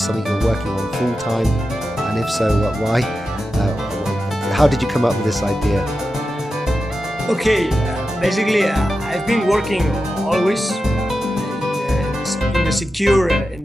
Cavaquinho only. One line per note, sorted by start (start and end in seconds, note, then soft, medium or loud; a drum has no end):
0.02 0.13 A4 soft
0.02 0.13 B4 soft
0.02 0.13 D5 soft
0.14 muted cavaquinho stroke soft
0.25 0.52 A4 soft
0.25 0.52 B4 soft
0.25 0.51 D5 soft
0.54 0.65 A4 soft
0.54 0.65 B4 soft
0.54 0.66 D5 soft
0.65 0.78 G4 soft
0.65 0.78 A4 soft
0.65 0.77 B4 soft
0.65 0.76 D5 soft
0.77 0.91 A4 soft
0.77 0.91 B4 soft
0.77 0.90 D5 medium
0.93 1.05 F4 medium
0.93 1.05 A4 medium
0.93 1.05 C5 medium
0.93 1.05 F5 medium
1.07 1.17 A4 soft
1.07 1.18 C5 soft
1.07 1.18 F5 soft
1.18 1.29 F4 medium
1.18 1.29 A4 medium
1.18 1.29 C5 medium
1.18 1.30 F5 medium
1.30 muted cavaquinho stroke soft
1.59 1.69 A4 soft
1.59 1.70 C5 soft
1.59 1.70 F5 soft
1.70 1.82 F4 medium
1.70 1.82 A4 medium
1.70 1.81 C5 medium
1.70 1.80 F5 medium
1.82 1.96 A4 soft
1.82 1.95 C5 soft
1.82 1.95 F5 soft
1.96 2.09 G4 medium
1.96 2.09 A4 medium
1.96 2.09 C#5 medium
1.96 2.09 E5 medium
2.10 2.20 A4 soft
2.10 2.21 C#5 soft
2.10 2.21 E5 soft
2.21 muted cavaquinho stroke soft
2.33 2.61 A4 soft
2.33 2.60 C#5 soft
2.33 2.60 E5 soft
2.62 2.73 A4 soft
2.62 2.74 C#5 soft
2.62 2.74 E5 soft
2.73 2.86 G4 soft
2.73 2.86 A4 soft
2.73 2.85 C#5 soft
2.73 2.84 E5 soft
2.85 3.00 A4 soft
2.85 2.99 C#5 soft
2.85 2.99 E5 medium
3.01 3.13 F4 medium
3.01 3.13 A4 medium
3.01 3.14 D5 medium
3.01 3.14 E5 medium
3.15 3.25 A4 soft
3.15 3.25 D5 soft
3.15 3.26 E5 soft
3.25 3.36 F4 medium
3.25 3.36 A4 medium
3.25 3.37 D5 medium
3.25 3.37 E5 medium
3.37 muted cavaquinho stroke soft
3.66 3.77 A4 soft
3.66 3.77 D5 soft
3.66 3.78 E5 soft
3.77 3.90 F4 medium
3.77 3.90 A4 medium
3.77 3.89 D5 medium
3.77 3.88 E5 medium
3.89 4.04 A4 soft
3.89 4.03 D5 soft
3.89 4.03 E5 medium
4.04 4.17 D4 medium
4.04 4.17 G4 medium
4.04 4.18 B4 medium
4.04 4.17 F5 medium
4.18 4.29 G4 soft
4.18 4.29 B4 soft
4.18 4.30 F5 soft
4.30 muted cavaquinho stroke soft
4.41 4.69 G4 soft
4.41 4.68 B4 medium
4.41 4.68 F5 medium
4.70 4.81 G4 soft
4.70 4.82 B4 soft
4.70 4.82 F5 soft
4.82 4.95 D4 soft
4.82 4.95 G4 soft
4.82 4.94 B4 soft
4.82 4.93 F5 soft
4.94 5.09 G4 soft
4.94 5.08 B4 soft
4.94 5.08 F5 medium
5.09 5.22 D4 medium
5.09 5.22 G4 medium
5.09 5.22 B4 medium
5.09 5.22 F5 medium
5.23 5.34 G4 soft
5.23 5.34 B4 soft
5.23 5.35 F5 soft
5.34 5.46 D4 medium
5.34 5.46 G4 medium
5.34 5.46 B4 medium
5.34 5.47 F5 medium
5.47 muted cavaquinho stroke soft
5.75 5.85 G4 soft
5.75 5.86 B4 soft
5.75 5.86 F5 soft
5.86 5.99 D4 medium
5.86 5.99 G4 medium
5.86 5.98 B4 medium
5.86 5.97 F5 medium
5.98 6.13 G4 soft
5.98 6.12 B4 soft
5.98 6.12 F5 soft
6.14 6.26 F4 medium
6.14 6.26 A4 medium
6.14 6.27 C5 medium
6.14 6.26 D5 medium
6.28 6.38 A4 soft
6.28 6.39 C5 soft
6.28 6.39 D5 soft
6.39 muted cavaquinho stroke soft
6.51 6.78 A4 soft
6.51 6.78 C5 medium
6.51 6.77 D5 medium
6.80 6.91 A4 soft
6.80 6.91 C5 soft
6.80 6.92 D5 soft
6.91 7.04 F4 soft
6.91 7.04 A4 soft
6.91 7.03 C5 soft
6.91 7.02 D5 soft
7.03 7.17 A4 soft
7.03 7.17 C5 soft
7.03 7.16 D5 medium
7.18 7.31 G4 medium
7.18 7.30 A4 medium
7.18 7.31 F5 medium
7.18 7.31 A5 medium
7.32 7.43 G4 soft
7.32 7.44 F5 soft
7.32 7.44 A5 soft
7.44 7.55 G4 medium
7.44 7.55 A4 medium
7.44 7.56 F5 medium
7.44 7.56 A5 medium
7.56 muted cavaquinho stroke soft
7.85 7.96 G4 soft
7.85 7.96 F5 soft
7.85 7.97 A5 soft
7.96 8.09 G4 medium
7.96 8.09 A4 medium
7.96 8.09 F5 medium
7.96 8.08 A5 medium
8.09 8.22 G4 soft
8.09 8.22 F5 soft
8.09 8.21 A5 soft
8.24 8.35 F4 medium
8.24 8.36 A#4 medium
8.24 8.36 D5 medium
8.24 8.36 G5 medium
8.37 8.48 A#4 soft
8.37 8.48 D5 soft
8.37 8.49 G5 soft
8.49 muted cavaquinho stroke soft
8.60 8.87 A#4 soft
8.60 8.87 D5 soft
8.60 8.86 G5 soft
8.90 9.00 A#4 soft
8.90 9.01 D5 soft
8.90 9.01 G5 soft
9.01 9.13 F4 soft
9.01 9.13 A#4 soft
9.01 9.12 D5 soft
9.01 9.11 G5 soft
9.13 9.27 A#4 soft
9.13 9.26 D5 medium
9.13 9.25 G5 medium
9.28 9.40 G#4 medium
9.28 9.40 C5 medium
9.28 9.41 D#5 medium
9.28 9.41 G5 medium
9.42 9.52 C5 soft
9.42 9.52 D#5 soft
9.42 9.53 G5 soft
9.52 9.63 G#4 medium
9.52 9.63 C5 medium
9.52 9.64 D#5 medium
9.52 9.64 G5 medium
9.64 muted cavaquinho stroke soft
9.93 10.04 C5 soft
9.93 10.04 D#5 soft
9.93 10.05 G5 soft
10.04 10.17 G#4 medium
10.04 10.17 C5 medium
10.04 10.16 D#5 medium
10.04 10.15 G5 medium
10.16 10.30 C5 soft
10.16 10.30 D#5 soft
10.16 10.30 G5 soft
10.32 10.44 A4 medium
10.32 10.44 C5 medium
10.32 10.44 F5 medium
10.32 10.44 G5 medium
10.45 10.56 C5 soft
10.45 10.56 F5 soft
10.45 10.56 G5 soft
10.57 muted cavaquinho stroke soft
10.69 10.96 C5 soft
10.69 10.95 F5 soft
10.69 10.95 G5 medium
10.98 11.08 C5 soft
10.98 11.09 F5 soft
10.98 11.09 G5 soft
11.08 11.21 A4 soft
11.08 11.21 C5 soft
11.08 11.20 F5 soft
11.08 11.19 G5 soft
11.20 11.35 C5 soft
11.20 11.34 F5 soft
11.20 11.34 G5 soft
11.36 11.48 D4 medium
11.36 11.48 G4 medium
11.36 11.49 B4 medium
11.36 11.48 D5 medium
11.50 11.61 G4 soft
11.50 11.61 B4 soft
11.50 11.61 D5 soft
11.61 11.72 D4 medium
11.61 11.72 G4 medium
11.61 11.73 B4 medium
11.61 11.73 D5 medium
12.02 12.13 G4 soft
12.02 12.13 B4 soft
12.02 12.14 D5 soft
12.13 12.26 D4 medium
12.13 12.26 G4 medium
12.13 12.25 B4 medium
12.13 12.24 D5 medium
12.25 12.39 G4 soft
12.25 12.39 B4 soft
12.25 12.38 D5 soft
12.41 12.49 B4 medium
12.41 12.49 C5 medium
12.41 12.49 E5 medium
12.54 12.63 B4 medium
12.54 12.63 C5 medium
12.54 12.63 E5 medium
12.65 12.74 B4 medium
12.65 12.75 C5 medium
12.65 12.74 E5 medium
13.07 13.15 B4 medium
13.07 13.15 C5 medium
13.07 13.15 E5 medium
13.29 13.39 B4 medium
13.29 13.39 C5 medium
13.29 13.39 E5 medium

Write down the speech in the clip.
something you're working on full time? And if so, what why? Uh, how did you come up with this idea? Okay, uh, basically, uh, I've been working always uh, in, uh, in the secure uh, in